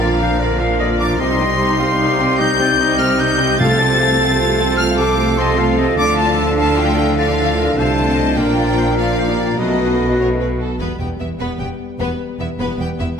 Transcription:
Already playing: double bass section A#1, trombone section F2 F3, cello section A#2, french horn section D4 F4, trumpet section A#4
0.00 viola section D3 F4, violin section D5 F5, clarinet D5, flute F5
0.20 viola section F3 D4, violin section A#4 F5, clarinet C5
0.39 viola section D3 F4, clarinet A#4, violin section D5
0.59 viola section F3 D4, violin section A#4 F5, clarinet F5
0.79 viola section D3 F4, violin section D5, clarinet D#5
0.99 viola section F3 D4, violin section A#4 F5 D6, clarinet D5, flute D6
1.19 double bass section C2, trombone section C3 G3, cello section C3, viola section G3 D#4, french horn section C4 D#4, violin section D#4 C5 C6, trumpet section G4, clarinet D#5, flute C6
1.39 viola section C4, violin section G4 D#5
1.59 viola section G3 D#4, violin section D#4 C5
1.78 viola section C4, violin section G4 D#5, clarinet F5
1.99 viola section G3 D#4, violin section D#4 C5
2.20 viola section C4, violin section G4 D#5
2.39 viola section G3 D#4, violin section D#4 C5 G6, clarinet D#5, flute G6
2.60 viola section C4, violin section G4 D#5, clarinet D5
2.79 viola section G3 D#4, violin section D#4 C5, clarinet D#5
2.98 viola section C4, violin section G4 D#5 F6, flute F6
3.19 viola section G3 D#4, violin section D#4 C5 G6, flute G6
3.39 viola section C4, violin section G4 D#5
3.58 timpani C3, trombone section F3, viola section A3 F4, french horn section F4, trumpet section A4, violin section A4 F5 A6, clarinet F5, flute A6
3.78 viola section C4 A4, violin section F4 A5, clarinet D5
3.98 viola section A3 F4, violin section A4 F5, clarinet C5
4.18 viola section C4 A4, violin section F4 A5
4.38 viola section A3 F4, violin section A4 F5
4.58 viola section C4 A4, violin section F4 A5
4.77 viola section A3 F4, violin section F5 F6, flute F6
4.81 violin section A4
4.98 viola section C4 A4, violin section F4 A5 D6, flute D6
5.18 viola section A3 F4, violin section A4 F5
5.38 viola section C4 A4, violin section F4 A5 C6, clarinet D#5, flute C6
5.58 viola section A3 F4, violin section A4 F5, clarinet F5
5.78 viola section C4 A4, violin section F4 A5, clarinet D#5
5.97 double bass section D2, trombone section A2, cello section D3, viola section A3 D4, french horn section D4, violin section F4 F5 D6, clarinet D5, flute D6
6.18 flute A5, violin section A5
6.57 viola section A3 D4, violin section F4 F5 A5, clarinet F5, flute A5
6.78 flute G5, violin section G5
7.17 viola section A3 D4, violin section F4 F5, clarinet D5, flute F5
7.38 clarinet A4
7.58 clarinet A#4
7.77 double bass section C2, cello section C3, viola section D3 A3, violin section F4 F5 A5, clarinet C5, flute A5
8.08 violin section D#5
8.37 double bass section A#1, trombone section A#2 F3, cello section A#2, viola section A#3 D4, violin section F4 D5 G5, french horn section F4, clarinet A#4, trumpet section A#4, flute G5
8.57 clarinet D5
8.78 clarinet C5
8.97 viola section A#3 D4, violin section F4 D5 F5, clarinet D5, flute F5
9.19 clarinet C5
9.27 viola section D#4, violin section G4
9.38 clarinet D5
9.58 double bass section B1, trombone section F#2 A3, cello section B2, viola section F#3 F#4, french horn section B3 F#4, violin section A4 B4 D#5, trumpet section B4, clarinet D#5, flute D#5
10.19 violin section C#5
10.40 violin section B4
10.59 violin section A4
10.79 double bass section E1, cello section E2, french horn section G3 B3, viola section B3, violin section B3 B4
10.99 double bass section E1, cello section E2, viola section B3, violin section G4 G5
11.19 double bass section E1, cello section E2, viola section B3, violin section E4 E5
11.39 double bass section E1, cello section E2, violin section B3 B4, viola section B3
11.59 double bass section E1, cello section E2, viola section B3, violin section G4 G5
11.99 double bass section E1, cello section E2, violin section B3 B4, viola section B3
12.39 double bass section E1, cello section E2, viola section B3, violin section E4 E5
12.59 double bass section E1, cello section E2, viola section B3, violin section B3 B4
12.79 double bass section E1, cello section E2, viola section B3, violin section G4 G5
12.99 double bass section E1, cello section E2, viola section B3, violin section E4 E5

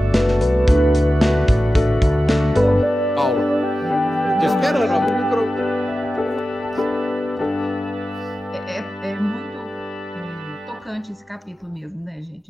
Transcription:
Already playing: analog synth bass G1, grand piano D3 A3 D4 F#4 A4, tonewheel organ D3 D4 F#4 A4, soft synth lead D5
0.14 analog synth bass F#1, grand piano A3 D4 F#4 A4, soft synth lead B4, snare, closed hi-hat
0.28 snare
0.40 analog synth bass C2, soft synth lead B4, closed hi-hat
0.68 analog synth bass D2, grand piano D3 A3 D4 E4 B4, tonewheel organ B4, kick, closed hi-hat
0.75 grand piano F#4
0.95 closed hi-hat
1.21 grand piano A3 D4 F#4 B4, snare, closed hi-hat
1.48 analog synth bass A1, kick, closed hi-hat
1.75 grand piano A3 D4 F#4 A4, kick, closed hi-hat
2.02 analog synth bass D2, kick, closed hi-hat
2.28 grand piano A3 D4 F#4 A4, snare, closed hi-hat
2.55 analog synth bass G1, grand piano G2 B3 D4 G4 A4, tonewheel organ G3 A4, soft synth lead B4, closed hi-hat
2.83 soft synth lead D5
3.36 grand piano B3 D4 G4 A4
3.63 soft synth lead G5
3.90 grand piano B3 D4 G4 B4
4.45 grand piano B3 D4 G4 A4
4.74 grand piano G2
5.01 grand piano B3 D4 G4 B4
5.58 grand piano B3 D4 G4 B4
5.88 grand piano E5
6.03 grand piano G5
6.17 grand piano B3 D4 G4 A4 G5
6.62 grand piano A5
6.77 grand piano B3 D4 G4 A4 B5
7.38 grand piano G2 B3 D4 G4 A4, tonewheel organ G3 D4 A4 B4

